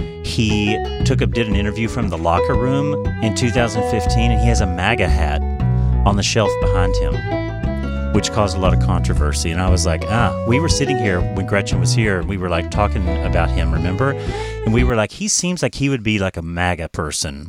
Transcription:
Already playing: E2 G#4
0.49 C#2 G#3 G#4
0.67 F#4
0.84 G#4
1.00 B1 E2
1.31 B4, muted upright bass stroke
1.51 D2 G#3 G#4
1.84 D4
2.02 E2
2.37 B4
2.54 G#2 G#3
3.05 E2 F#2 G4
3.23 E4
3.42 G4
3.56 E2 G#2 E4
3.75 B3
3.87 A2
4.06 B1 B2
4.57 D#2 D#3
4.89 F#4
5.08 C#2 B2
5.41 A4
5.60 B1 C#3
5.92 B2
6.11 A1 A2
6.45 B4
6.61 G1 A3
7.12 A1 E2 G4
7.31 E4
7.48 G4
7.63 C#2 A3 E4
7.83 C#4
7.95 A3
8.14 E2 G#3 B3
8.65 B1 G#3
8.98 E4
9.16 D2 E2
9.67 E2 G#3 E4
10.01 C#5
10.18 F#2 B2
10.52 B4
10.69 G#2 F#3 G#4
10.86 F#4
11.01 B3 D#4
11.19 A2 B2
11.52 B3
11.71 B2 C#3
12.02 D#3, muted upright bass stroke
12.21 E2
12.54 E4
12.72 D2 G#3 D4
13.05 B3 E4
13.23 B1 E2
13.56 D4
13.75 G#1 G#3 G#4
14.08 B3
14.27 A1 A2 A4
14.77 B1 E3 G4

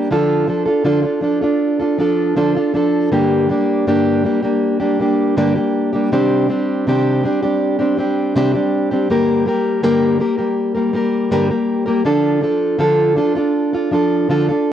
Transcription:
Already playing: G3 A#3 D4 G4
0.11 D3 F3 D4 F4 A4
0.47 F3 D4 F4 A4
0.66 D4 F4 A4
0.84 D3 F3 D4 F4 A4
1.02 D4 F4 A4
1.21 F3 D4 F4 A4
1.41 D4 F4 A4
1.79 D4 F4 A4
1.98 F3 D4 F4 A4
2.36 D3 F3 D4 F4 A4
2.55 D4 F4 A4
2.74 F3 D4 F4 A4
3.12 G2 D3 G3 A#3 D4 G4
3.49 G3 A#3 D4 G4
3.87 G2 D3 G3 A#3 D4 G4
4.24 G3 A#3 D4 G4
4.42 G3 A#3 D4 G4
4.80 G3 A#3 D4 G4
5.00 G3 A#3 D4 G4
5.36 G2 D3 G3 A#3 D4 G4
5.55 G3 A#3 D4 G4
5.93 G3 A#3 D4 G4
6.12 C3 D#3 G3 C4 D4 G4
6.49 G3 C4 D4 G4
6.87 C3 D#3 G3 C4 D4 G4
7.23 G3 C4 D4 G4
7.43 G3 C4 D4 G4
7.79 G3 C4 D4 G4
7.97 G3 C4 D4 G4
8.35 C3 D#3 G3 C4 D4 G4
8.54 G3 C4 D4 G4
8.91 G3 C4 D4 G4
9.10 G2 D3 G3 A#3 G4 A#4
9.46 G3 A#3 G4 A#4
9.83 G2 D3 G3 A#3 G4 A#4
10.19 G3 A#3 G4 A#4
10.38 G3 A#3 G4 A#4
10.75 G3 A#3 G4 A#4
10.93 G3 A#3 G4 A#4
11.31 G2 D3 G3 A#3 G4 A#4
11.50 G3 A#3 G4 A#4
11.86 G3 A#3 G4 A#4
12.05 D3 F3 D4 F4 A4
12.41 F3 D4 F4 A4
12.78 D3 F3 D4 F4 A4
13.16 F3 D4 F4 A4
13.35 D4 F4 A4
13.73 D4 F4 A4
13.91 F3 D4 F4 A4
14.29 D3 F3 D4 F4 A4
14.49 D4 F4 A4

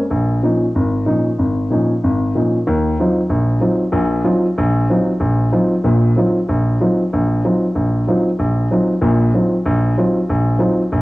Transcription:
0.11 A#1
0.43 A#2 F3 C#4 D#4
0.75 G#1
1.06 A#2 F3 C#4 D#4
1.39 G#1
1.70 A#2 F3 C#4 D#4
2.03 G#1
2.35 A#2 F3 C#4 D#4
2.67 D#2
3.00 F#3 C4 D#4 F4
3.29 A#1
3.60 F#3 C4 D#4 F4
3.92 A#1 A#2
4.24 F#3 C4 D#4 F4
4.58 A#1
4.90 F#3 C4 D#4 F4
5.20 A#1
5.52 F#3 C4 D#4 F4
5.84 A#1 A#2
6.16 F#3 C4 D#4 F4
6.49 A#1
6.80 F#3 C4 D#4 F4
7.13 A#1
7.44 F#3 C4 D#4 F4
7.75 A#1
8.07 F#3 C4 D#4 F4
8.39 A#1
8.71 F#3 C4 D#4 F4
9.01 A#1 A#2
9.34 F#3 C4 D#4 F4
9.65 A#1
9.97 F#3 C4 D#4 F4
10.29 A#1
10.59 F#3 C4 D#4 F4
10.92 A#1

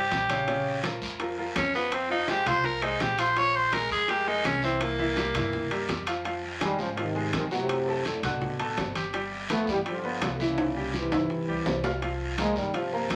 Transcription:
Already playing: G3 G4 C5
0.11 A#1, high bongo, low bongo, high conga, high timbale, short guiro
0.30 C#3 C#4 C#5, high conga, high timbale, short guiro
0.48 C#3 C#4 C#5, high bongo, high timbale, long guiro
0.66 high conga
0.84 F3 F4 A#4, high bongo, high conga, high timbale, short guiro
1.02 F2, high conga, short guiro
1.19 F3 F4 A#4, high bongo, high conga, high timbale, long guiro
1.38 F3 F4 A#4, high conga
1.56 F2 C#4, high bongo, low bongo, high conga, high timbale, short guiro
1.74 F3 B3 F4 F5, high conga, short guiro
1.92 C4, high bongo, high conga, high timbale, long guiro
2.10 F3 D#4 F4 F5, high bongo, high conga
2.28 G#3 G4 G#4 C5, high bongo, high conga, high timbale, short guiro
2.46 C2 F3 F4 C5 F5, high bongo, low conga, high timbale, short guiro
2.64 A#4, high bongo, high conga, long guiro
2.82 G#3 D#4 G#4 C5, high bongo, high conga, high timbale
3.00 A#1 G4, high bongo, low bongo, high conga, high timbale, short guiro
3.18 F3 F4 C5 F5, high timbale, short guiro
3.36 F3 F4 C#5 F5, high bongo, high conga, high timbale, long guiro
3.54 C5, high conga
3.72 G#3 G#4 A#4, high bongo, high conga, high timbale, short guiro
3.90 F2 G#4, high conga, short guiro
4.08 G#3 G4 G#4 A#4, high bongo, high conga, high timbale, long guiro
4.27 G#3 D#4 G#4 A#4, high conga
4.44 C2 C#4, high bongo, low bongo, high conga, high timbale, short guiro
4.62 E3 C4 E4 E5, high conga, short guiro
4.80 A#3, high bongo, high conga, high timbale, long guiro
4.99 E3 E4 E5, high bongo, high conga
5.16 G3 G4 A#4, high bongo, high conga, high timbale, short guiro
5.34 G2 E3 E4 E5, high bongo, low conga, high timbale, short guiro
5.53 high bongo, high conga, low conga, long guiro
5.71 G3 G4 A#4, high bongo, high conga, high timbale
5.89 F2, high bongo, low bongo, high conga, high timbale, short guiro
6.07 F3 F4 F5, high timbale, short guiro
6.25 F3 F4 F5, high bongo, high conga, high timbale, long guiro
6.43 high conga
6.61 D#3 G3 G#3 G#4 G#5, high bongo, high conga, high timbale, short guiro
6.79 G#2 C#3 F3, high conga, short guiro
6.97 C3 D#3 F3 F4 F5, high bongo, high conga, high timbale, long guiro
7.15 G#3 G#4 G#5, high conga
7.33 F#2 C3 D#3, high bongo, low bongo, high conga, high timbale, short guiro
7.51 A2 C3 F#3 F#4 F#5, high conga, short guiro
7.69 high bongo, high conga, high timbale, long guiro
7.87 A3 A4 A5, high bongo, high conga
8.05 A2 D3, high bongo, high conga, high timbale, short guiro
8.23 A1 B2 D3 F#4 F#5 F#6, high bongo, low conga, high timbale, short guiro
8.41 high bongo, high conga, low conga, long guiro
8.60 A3 A4 A5, high bongo, high conga, high timbale
8.77 G1, high bongo, low bongo, high conga, high timbale, low timbale, short guiro
8.95 G4 G5 G6, high conga, high timbale, short guiro
9.13 G3 G4 G5, high bongo, high timbale, long guiro
9.32 high conga
9.49 F3 A3 B3 B4 B5, high bongo, high conga, high timbale, short guiro
9.67 G2 E3 G3, high conga, short guiro
9.86 D3 F3 G3 G4 G5, high bongo, high conga, high timbale, long guiro
10.04 B3 B4 B5, high conga
10.22 C2 D3 F3, high bongo, low bongo, high conga, high timbale, low timbale, short guiro
10.34 D3
10.40 A#2 C#3 E3 E4 E5, high conga, short guiro
10.58 high bongo, high conga, high timbale, long guiro
10.76 G3 G4 G5, high bongo, high conga
10.94 C3 E3, high bongo, high conga, short guiro
11.12 G2 C3 E3 E4 E5 E6, low conga, high timbale, short guiro
11.30 high bongo, high conga, long guiro
11.48 C#2 G3 G4 G5, high bongo, high conga
11.66 C2, high bongo, low bongo, high conga, low timbale, short guiro
11.84 F4 F5 F6, low timbale, short guiro
12.02 F3 F4 F5, high bongo, high conga, high timbale, long guiro
12.21 high conga
12.38 F3 G#3 A#3 A#4 A#5, high bongo, high conga, high timbale, short guiro
12.56 G2 D#3 G3, high conga, short guiro
12.74 C3 F3 F4 F5, high bongo, high conga, high timbale, long guiro
12.93 A#3 A#4 A#5, high conga
13.10 G2 C3 F3, high bongo, low bongo, high conga, high timbale, short guiro

